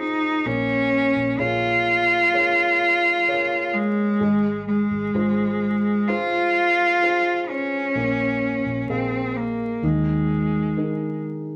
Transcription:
Already playing: felt piano G#3 F4 G#4 C5
0.00 cello D#4
0.46 fingered electric bass A#1, felt piano A#3, cello C#4
1.16 fingered electric bass A#1
1.39 fingered electric bass A#1, cello F4, felt piano G#4 A#4 C#5
2.33 felt piano G#4 A#4 C#5
3.27 felt piano G#4 A#4 C#5
3.74 cello G#3
4.21 fingered electric bass G#1, felt piano G#3
4.67 cello G#3
4.91 fingered electric bass G#1
5.14 fingered electric bass G#1, felt piano F4 G#4 C5
6.07 cello F4, felt piano F4 G#4 C5
7.02 felt piano F4 G#4 C5
7.49 cello C#4
7.95 fingered electric bass A#1, felt piano A#3
8.66 fingered electric bass A#1
8.89 fingered electric bass A#1, cello C4, felt piano G#4 A#4 F5
9.36 cello A#3
9.82 fingered electric bass D#2, felt piano D#3, cello G#3
10.77 felt piano D#4 G#4 A#4

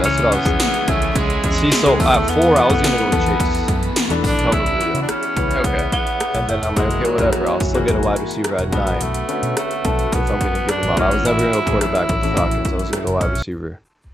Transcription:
Already playing: analog synth pad C#3 C#4 G#4 E5 G#5, grand piano E3 G#3 C#4 G#4 G#5
0.03 fingered electric bass C#2, overdriven electric guitar C#3 G#3 C#4, tenor saxophone C#4, closed hi-hat
0.18 closed hi-hat
0.32 tenor saxophone B3, closed hi-hat
0.45 fingered electric bass E2, grand piano E3 G#3 C#4 G#4, kick, closed hi-hat
0.60 snare, closed hi-hat
0.74 closed hi-hat
0.87 fingered electric bass C#2, grand piano E3 G#3 C#4 G#4, overdriven electric guitar G#3 C#4, tenor saxophone A3, kick, closed hi-hat
1.02 closed hi-hat
1.15 fingered electric bass C#2, overdriven electric guitar C#3 G#3 C#4, tenor saxophone G#3, kick, closed hi-hat
1.30 closed hi-hat
1.44 fingered electric bass E2, tenor saxophone G#3, kick, closed hi-hat
1.58 closed hi-hat
1.72 snare, closed hi-hat
1.85 fingered electric bass C#2, grand piano E3 G#3 C#4 G#4, closed hi-hat
1.99 fingered electric bass E2, overdriven electric guitar E2 B2 E3, grand piano E3 A3 B3 A4, analog synth pad E3 B3 A4 B5, tenor saxophone A3, kick, open hi-hat
2.14 fingered electric bass D2, closed hi-hat
2.28 fingered electric bass E2, tenor saxophone B3, closed hi-hat
2.42 closed hi-hat
2.56 closed hi-hat
2.70 fingered electric bass F#2, grand piano E3 A3 B3 A4, kick, closed hi-hat
2.84 snare, closed hi-hat
2.98 closed hi-hat
3.12 fingered electric bass E2, overdriven electric guitar B2 E3, grand piano E3 A3 B3 A4, kick, closed hi-hat
3.26 closed hi-hat
3.40 overdriven electric guitar E2 B2 E3, fingered electric bass E2, kick, closed hi-hat
3.55 closed hi-hat
3.68 fingered electric bass F#2, kick, closed hi-hat
3.83 closed hi-hat
3.96 snare, closed hi-hat
4.10 fingered electric bass E2, grand piano E3 A3 B3 D4, closed hi-hat
4.24 fingered electric bass A1, overdriven electric guitar B2 E3, tenor saxophone D4, kick, open hi-hat
4.38 fingered electric bass B1, closed hi-hat
4.52 fingered electric bass C#2, grand piano E3 B3 C#4 G#4, tenor saxophone E4, analog synth pad G#4 C#5 E5 B5, kick, closed hi-hat
4.66 closed hi-hat
4.80 grand piano E3 B3 C#4 F#4, closed hi-hat
4.94 fingered electric bass C#3, closed hi-hat
5.02 tenor saxophone D4
5.09 tenor saxophone C#4, cross-stick, closed hi-hat
5.23 closed hi-hat
5.36 fingered electric bass C#2, grand piano E3 B3 C#4 B4, kick, closed hi-hat
5.51 closed hi-hat
5.64 fingered electric bass C#2, tenor saxophone B3, kick, closed hi-hat
5.79 closed hi-hat
5.92 tenor saxophone B3, kick, closed hi-hat
6.07 closed hi-hat
6.20 cross-stick, closed hi-hat
6.34 fingered electric bass B1, closed hi-hat
6.48 fingered electric bass F#1, tenor saxophone A3, closed hi-hat
6.62 fingered electric bass E1, closed hi-hat
6.76 fingered electric bass F#1, grand piano E3 G#3 A#3 F#4, tenor saxophone G#3, analog synth pad F#4 A#4 G#5, kick, closed hi-hat
6.91 closed hi-hat
7.05 tenor saxophone F#3, closed hi-hat
7.18 fingered electric bass F#2, grand piano E3 G#3 A#3 F#4, kick, closed hi-hat
7.33 cross-stick, closed hi-hat
7.47 closed hi-hat
7.60 fingered electric bass F#1, kick, closed hi-hat
7.74 grand piano E3 G#3 A#3 F#4, closed hi-hat
7.88 fingered electric bass F#1, kick, closed hi-hat
8.03 closed hi-hat
8.16 closed hi-hat
8.31 closed hi-hat
8.44 cross-stick, closed hi-hat
8.58 fingered electric bass E1, closed hi-hat
8.72 fingered electric bass B1, grand piano D3 A3 B3 F#4, tenor saxophone B3, analog synth pad B4 F#5, kick, closed hi-hat
8.87 fingered electric bass A1, closed hi-hat
9.01 fingered electric bass B1, tenor saxophone A3, closed hi-hat
9.14 closed hi-hat
9.28 grand piano D3 A3 B3 C#4, closed hi-hat
9.43 fingered electric bass B2, closed hi-hat
9.57 tenor saxophone A3, cross-stick, closed hi-hat
9.71 closed hi-hat
9.84 fingered electric bass B1, grand piano D3 A3 B3 A4, kick, closed hi-hat
9.99 closed hi-hat
10.12 fingered electric bass B1, tenor saxophone B3, kick, closed hi-hat
10.27 closed hi-hat
10.41 kick, closed hi-hat
10.55 closed hi-hat
10.69 tenor saxophone D4, cross-stick, closed hi-hat
10.83 fingered electric bass A1, closed hi-hat
10.97 fingered electric bass A1, grand piano E3 A3 C#4 F#4, tenor saxophone C#4, analog synth pad C#5 E5, kick, closed hi-hat
11.11 fingered electric bass G#1, closed hi-hat
11.25 fingered electric bass A1, tenor saxophone E4, closed hi-hat
11.39 closed hi-hat
11.53 closed hi-hat
11.67 fingered electric bass A2, grand piano E3 A3 C#4 G#4, kick, closed hi-hat
11.81 tenor saxophone E4, cross-stick, closed hi-hat
11.95 closed hi-hat
12.09 fingered electric bass A1, kick, closed hi-hat
12.23 grand piano E3 A3 C#4 E4, closed hi-hat
12.30 grand piano F#4
12.37 fingered electric bass A1, kick, closed hi-hat
12.51 closed hi-hat
12.65 kick, closed hi-hat
12.79 closed hi-hat
12.93 cross-stick, closed hi-hat
13.07 fingered electric bass F#1, closed hi-hat
13.21 fingered electric bass A1, tenor saxophone C#4, kick, closed hi-hat
13.35 fingered electric bass B1, closed hi-hat

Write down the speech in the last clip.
That's what I was. See, so at four, I was gonna go with Chase to cover Julio, Okay. and then I'm like, okay, whatever. I'll still get a wide receiver at nine if I'm gonna give him up. I was never gonna go quarterback with the Falcons. I was gonna go wide receiver,